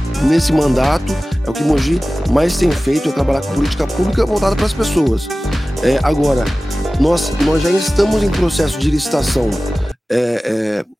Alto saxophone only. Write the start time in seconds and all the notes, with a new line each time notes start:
0.14 D4
1.08 D4
1.22 D4
1.55 A#3
2.95 C4
4.83 D4
4.97 D4
5.30 G4
5.44 G4
6.85 F4
7.64 D4
8.58 D4
8.72 D4
9.05 A#3